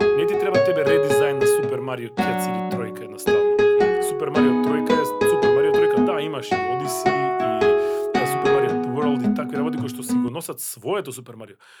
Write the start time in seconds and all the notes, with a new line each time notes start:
Already playing: F#4
0.00 F#2 G#4
0.34 F#4
0.54 C#3 C#5
0.86 G#4
1.09 F#2 G#4
1.41 G#4
1.63 C#3
2.17 F#2 F#3 D4 F#4
2.72 F#3
3.26 F#2 G#4
3.59 G#4
3.80 F#3 F#4
4.35 F#2 B3 D#4 G#4
4.66 D#4
4.89 B3 B4
5.21 G#4
5.42 F#2 G#4
5.74 G#4
5.97 B3 D#4
6.51 F#2 F#4
6.85 E4
7.06 C#3 F#4
7.40 E4
7.61 F#2 G#4
8.14 C#3 F#4
8.45 D#3 G#4
8.69 E3 B3
9.02 B3
9.24 G#3
9.55 B3
9.78 B2
10.09 B3